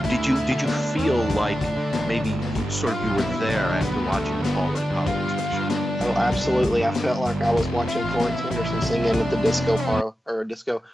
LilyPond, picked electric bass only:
\new Staff \with { instrumentName = "Picked electric bass" } { \clef bass \time 4/4 \key g \mixolydian \tempo 4 = 96 d,8. d8 r16 e,8. a,,8 d16 a,,8 g,,8 | g,,8 r16 b,,8 r16 b,,8. d,8. g,,8 r16 g,16 | g,8 r16 g,8 r16 b,,8. d,8 g,8 r16 g,,8 | f,,8 r16 a,,8 r16 a,,8. c,8. f,,8 r16 f,16 | }